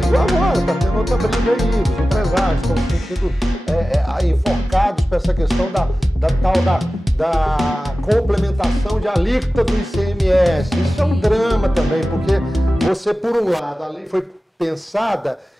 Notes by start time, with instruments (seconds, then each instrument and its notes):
Already playing: analog synth pad C#3 F3 A#3 F4
0.03 analog synth bass C2, synth arpeggio sound F3, analog polysynth C#4 F4 A#4 F5, closed hi-hat, tambourine
0.16 synth arpeggio sound A#3, tambourine
0.29 analog synth bass F1, analog polysynth C#4 F4 A#4 F5, snare, clap, closed hi-hat, tambourine
0.42 synth arpeggio sound C#4
0.55 analog synth bass F1, analog polysynth C#4 F4 A#4 F5, synth arpeggio sound F4, closed hi-hat, tambourine
0.68 synth arpeggio sound A#4, tambourine
0.81 analog synth bass F1, synth arpeggio sound F3, analog polysynth C#4 F4 F5, kick, closed hi-hat, tambourine
0.94 synth arpeggio sound A#3
1.07 analog synth bass F1, analog polysynth C#4 F4 A#4 G5, closed hi-hat, tambourine
1.20 analog synth bass F1, synth arpeggio sound C#4, tambourine
1.33 analog synth bass F1, analog polysynth C#4 F4 A#4 F5, synth arpeggio sound F4, snare, clap, closed hi-hat, tambourine
1.46 synth arpeggio sound A#4
1.59 analog synth bass F1, synth arpeggio sound F3, analog polysynth C#4 F4 A#4 F5, snare, closed hi-hat, mid tom, tambourine
1.72 synth arpeggio sound A#3, tambourine
1.85 analog synth bass F1, analog polysynth C#4 F4 A#4 G#5, kick, closed hi-hat, high tom, tambourine
1.98 analog synth bass C2, synth arpeggio sound C#4, high tom
2.11 analog synth bass F1, analog polysynth C#4 F4 A#4 G5, synth arpeggio sound F4, kick, closed hi-hat, mid tom, tambourine
2.24 synth arpeggio sound F3, analog polysynth C#4 F4 A#4 G5, mid tom, tambourine
2.37 analog synth bass F1, synth arpeggio sound C#4, analog polysynth C#4 F4 A#4 G5, snare, clap, closed hi-hat, tambourine
2.50 synth arpeggio sound C#4, mid tom
2.63 analog synth bass F1, synth arpeggio sound A#3, analog polysynth C#4 F4 A#4 F5, closed hi-hat, mid tom, tambourine
2.77 synth arpeggio sound C#4, snare, tambourine
2.90 analog synth bass F1, synth arpeggio sound F3, kick, closed hi-hat, crash
3.03 synth arpeggio sound G#3
3.16 analog synth bass F1, closed hi-hat
3.29 analog synth bass F1, synth arpeggio sound C4
3.42 analog synth bass F1, synth arpeggio sound F4, snare, closed hi-hat
3.55 synth arpeggio sound G#4
3.68 analog synth bass F1, synth arpeggio sound F3, closed hi-hat, mid tom
3.81 synth arpeggio sound G#3
3.94 analog synth bass C2, kick, closed hi-hat
4.07 analog synth bass C2, synth arpeggio sound C4
4.20 analog synth bass C2, synth arpeggio sound F4, closed hi-hat
4.33 synth arpeggio sound G#4
4.46 analog synth bass F1, synth arpeggio sound F3, snare, closed hi-hat
4.59 synth arpeggio sound G#3
4.72 analog synth bass F1, closed hi-hat
4.85 synth arpeggio sound C4
4.98 analog synth bass F1, synth arpeggio sound F4, kick, closed hi-hat
5.11 synth arpeggio sound G#4
5.24 analog synth bass F1, synth arpeggio sound F3, closed hi-hat
5.37 analog synth bass F1, synth arpeggio sound G#3
5.50 analog synth bass F1, snare, closed hi-hat
5.64 synth arpeggio sound C4
5.76 analog synth bass F1, synth arpeggio sound F4, closed hi-hat, mid tom
5.90 synth arpeggio sound G#4
6.03 analog synth bass F1, synth arpeggio sound F3, kick, closed hi-hat
6.16 analog synth bass C2, synth arpeggio sound G#3
6.29 analog synth bass F1, closed hi-hat, mid tom
6.42 synth arpeggio sound C4
6.55 analog synth bass F2, synth arpeggio sound F4, snare, closed hi-hat
6.68 synth arpeggio sound G#4, mid tom
6.81 analog synth bass F2, synth arpeggio sound F3, closed hi-hat
6.94 synth arpeggio sound G#3
7.07 analog synth bass F1, kick, closed hi-hat
7.20 synth arpeggio sound C#4
7.33 analog synth bass F1, synth arpeggio sound F4, closed hi-hat
7.46 analog synth bass F1, synth arpeggio sound G#4
7.59 analog synth bass F1, synth arpeggio sound F3, snare, closed hi-hat
7.72 synth arpeggio sound G#3
7.85 analog synth bass F1, closed hi-hat, mid tom
7.98 synth arpeggio sound C#4
8.11 analog synth bass C2, synth arpeggio sound F4, kick, closed hi-hat
8.24 analog synth bass C2, synth arpeggio sound G#4
8.37 analog synth bass C2, synth arpeggio sound F3, closed hi-hat
8.50 synth arpeggio sound G#3
8.64 analog synth bass F1, snare, closed hi-hat
8.76 synth arpeggio sound C#4
8.90 analog synth bass F1, synth arpeggio sound F4, closed hi-hat
9.03 synth arpeggio sound G#4
9.16 analog synth bass F1, synth arpeggio sound F3, kick, closed hi-hat
9.29 synth arpeggio sound G#3
9.42 analog synth bass F1, closed hi-hat
9.55 analog synth bass F1, synth arpeggio sound C#4
9.68 analog synth bass F1, synth arpeggio sound F4, snare, closed hi-hat
9.81 synth arpeggio sound G#4
9.94 analog synth bass F1, synth arpeggio sound F3, closed hi-hat, mid tom
10.07 synth arpeggio sound G#3
10.20 analog synth bass F1, kick, closed hi-hat
10.33 analog synth bass C2, synth arpeggio sound C#4
10.46 analog synth bass F1, synth arpeggio sound F3, closed hi-hat, mid tom
10.59 synth arpeggio sound G#3
10.72 analog synth bass F2, synth arpeggio sound G#3, snare, closed hi-hat
10.85 synth arpeggio sound C#4, mid tom
10.98 analog synth bass F2, closed hi-hat
11.11 synth arpeggio sound C#4
11.24 analog synth bass F1, analog synth pad C3 E3 G3 E4, synth arpeggio sound E3, analog polysynth C4 E4 G4 E5, kick, closed hi-hat
11.37 synth arpeggio sound G3
11.50 analog synth bass F1, analog polysynth C4 E4 G4 G5, synth arpeggio sound G4, closed hi-hat
11.63 analog synth bass F1, synth arpeggio sound C4
11.76 analog synth bass F1, analog polysynth C4 E4 G4 E5, synth arpeggio sound E4, snare, closed hi-hat
11.90 synth arpeggio sound G4
12.02 analog synth bass F1, synth arpeggio sound E3, analog polysynth C4 E4 G4 E5, closed hi-hat, mid tom
12.16 synth arpeggio sound G3
12.29 analog synth bass C2, analog polysynth C4 E4 G4 A#5, synth arpeggio sound G4, kick, closed hi-hat
12.42 analog synth bass C2, synth arpeggio sound C4
12.55 analog synth bass C2, analog polysynth C4 E4 G4 E5, synth arpeggio sound E4, closed hi-hat
12.68 synth arpeggio sound G4
12.81 analog synth bass F1, synth arpeggio sound E3, analog polysynth C4 E4 G4 E5, snare, closed hi-hat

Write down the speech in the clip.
Igual agora, está tendo outra briga aí, dos empresários estão se sentindo é, é, enforcados por essa questão da, da tal da, da complementação de alíquota do ICMS. Isso é um drama também, porque você, por um lado, a lei foi pensada